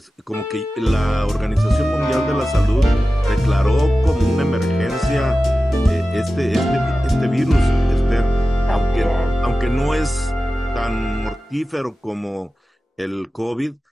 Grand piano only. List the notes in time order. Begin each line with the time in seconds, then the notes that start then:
0.86 C4 E4 G4 A4
2.82 A#3 D4 F4 A4
4.21 A3 C4 E4 G4
5.71 A3 C4 E4 A4
6.54 A3 C4 E4 G4
7.10 A3 C4 E4 G4
7.38 F2
7.44 F3
7.51 A3
7.57 E3
7.64 G4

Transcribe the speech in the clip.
como que la Organización Mundial de la Salud declaró como una emergencia eh, este, este, este virus, Esther, aunque, aunque no es tan mortífero como el COVID,